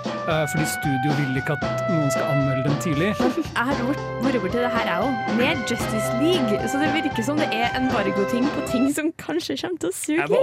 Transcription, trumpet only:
0.08 D5
0.34 F#5
0.84 G5
1.11 F#5
1.62 E5
2.68 D5
3.71 C5
4.24 C5
4.51 E5
5.02 G5
5.29 F#5
5.82 E5
6.33 E5
6.59 G5
7.14 A5
7.39 G5
7.92 C5
8.43 C5
8.67 E5

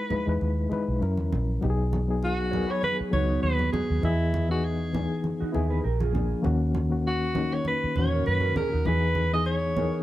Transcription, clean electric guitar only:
2.51 A#4 C#5
2.67 G#4 B4
2.98 G#4
3.12 D#4 F#4
3.29 B3 D#4
5.40 D#4 F#4
5.54 E4 G#4
5.70 G#4 B4
5.84 G4 A#4
6.00 F4 G#4
8.11 A#4 C#5
8.41 F#4 A#4
8.56 G#4
8.72 D#4 F#4
9.76 A#4 C#5

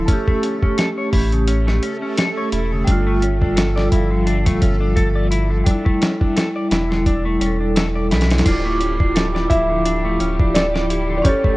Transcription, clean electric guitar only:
0.08 C#4
0.28 A3
0.43 C#4
0.63 C#4
0.78 A4
0.98 C#5
1.13 E4
1.33 C#3
1.48 C#4
1.67 A3
1.83 C#4
2.02 C#4
2.18 A4
2.37 C#5
2.52 E4
2.72 C#3
2.87 D4
3.06 A3
3.22 C#4
3.41 D4
3.56 A4
3.76 D5
3.92 E4
4.11 D3
4.26 D4
4.46 A3
4.61 C#4
4.81 D4
4.96 A4
5.16 D5
5.31 E4
5.50 D3
5.66 D4
5.85 A3
6.01 C#4
6.21 D4
6.36 A4
6.56 D5
6.71 E4
6.91 D3
7.06 D4
7.25 A3
7.41 C#4
7.61 D4
7.76 A4
7.95 D5
8.11 E4
8.31 D3
8.45 D4
8.65 A3
8.80 C#4
9.00 D4
9.15 A4
9.35 D5
9.50 E4
9.70 D3
9.86 D4
10.05 A3
10.20 C#4
10.40 D4
10.55 A4
10.74 D5
10.90 E4
11.09 D3
11.25 C#4
11.44 A3

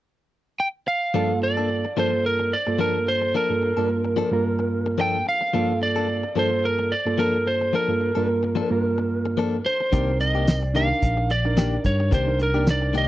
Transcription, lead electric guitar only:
0.60 G5
0.88 F5
1.43 D5
1.99 C5
2.26 A#4
2.53 D5
2.81 A#4
3.08 C5
3.37 A#4
5.01 G5
5.29 F5
5.83 D5
6.39 C5
6.65 A#4
6.92 D5
7.19 A#4
7.47 C5
7.75 A#4
9.66 C5
10.21 D#5
10.62 D5
10.76 F5
11.31 D5
11.86 C#5
12.14 C5
12.43 A#4
12.70 D5
12.98 D#5

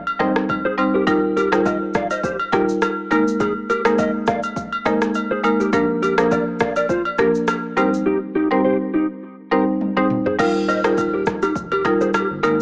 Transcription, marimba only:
0.19 G3 C4 D#4 C5
0.78 G3 C4 D#4 C5
1.07 G3 D#4 F4 A#4
1.52 G3 D#4 F4 A#4
2.52 G3 D#4 F4 A#4
3.11 G#3 A#3 D#4 A#4
3.85 G#3 A#3 D#4 A#4
4.86 G#3 A#3 D#4 A#4
5.44 G#3 A#3 D#4 A#4
5.73 F3 A#3 D4 A#4
6.18 F3 A#3 D4 A#4
7.18 F3 A#3 D4 A#4
7.77 G3 C4 D#4 C5
8.51 G3 C4 D#4 C5
9.51 G3 C4 D#4 C5
9.97 G3 C4 D#4 C5
10.39 G3 D#4 F4 A#4
10.84 G3 D#4 F4 A#4
11.85 G3 D#4 F4 A#4
12.43 G#3 A#3 D#4 A#4

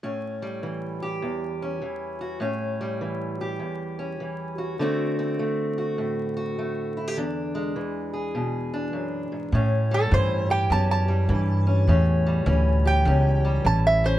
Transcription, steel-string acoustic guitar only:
0.03 A2 C#4
0.42 G3
0.63 E3
1.02 G4
1.22 E2
1.62 C#4
1.82 E3
2.21 F#4
2.40 A2 C#4
2.81 G3
3.01 E3
3.41 G4
3.60 E2
3.99 C#4
4.20 E3
4.58 F#4
4.79 D3 A3 C4 F#4
5.19 C4
5.39 A3
5.78 F#4
5.98 A2
6.37 F#4
6.59 A3
6.97 E4
7.08 G4
7.16 E2 D4
7.55 G#3
7.76 E3
8.13 G#4
8.35 B2
8.74 D4
8.93 F#2
9.32 G#2
9.54 A2 C#4
9.91 G3
10.12 E3 C#4
10.50 G4
10.70 E2 C#4
11.08 G3
11.30 E3
11.67 C#4
11.88 A2 C#4
12.26 G3
12.46 E3 C#4
12.85 G4
13.07 E2 C#4
13.45 G3
13.64 E3
14.04 C#4

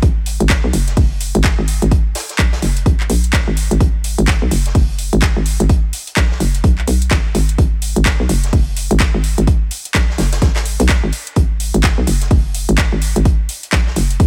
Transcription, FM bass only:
0.03 G#1
0.40 G#1
0.64 B1
0.73 F#1
0.97 F#1
1.35 G#1
1.59 G#1
1.82 G#1
2.39 A#1
2.62 F#1
2.86 G#1
3.10 A#1
3.48 G#1
3.71 G#1
3.80 G#1
4.18 G#1
4.42 B1
4.51 F#1
4.75 F#1
5.13 G#1
5.37 G#1
5.60 G#1
6.17 A#1
6.40 F#1
6.64 B1
6.88 B1
7.11 G#1
7.35 G#1
7.58 G#1
7.96 G#1
8.20 B1
8.29 F#1
8.53 F#1
8.91 G#1
9.14 G#1
9.38 G#1
9.95 A#1
10.18 F#1
10.42 G#1
10.80 B1
11.03 G#1
11.36 G#1
11.74 G#1
11.98 B1
12.07 F#1
12.31 F#1
12.69 G#1
12.92 G#1
13.16 G#1
13.73 A#1
13.96 F#1
14.20 B1

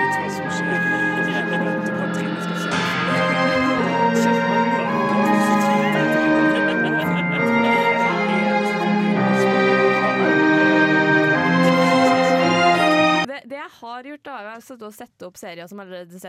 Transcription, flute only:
3.07 D#5
3.79 C#5
4.88 C#5
5.95 G#4
7.39 C#5
8.11 C5
9.17 C5
10.24 G4
11.33 F5
12.42 G#5
12.79 G5

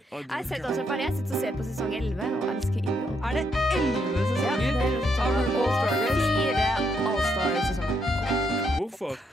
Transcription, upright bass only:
0.44 C2
1.07 G2
1.54 C2
1.98 C2
2.63 G2
3.07 C2
3.53 C2
4.15 G2
4.58 C2
5.03 C2
5.65 G2
6.10 G#1
6.54 G1
7.17 D2
7.63 G1
8.07 G1
8.67 D2

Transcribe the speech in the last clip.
oh, Jeg har sett girl. All Stars ferdig Jeg sitter og ser på sesong 11 og elsker Evie Oddly. Er det elleve sesonger Ja, er 11 sesonger. av RuPaul's og Drag Race? fire Allstar-sesonger. Hvorfor?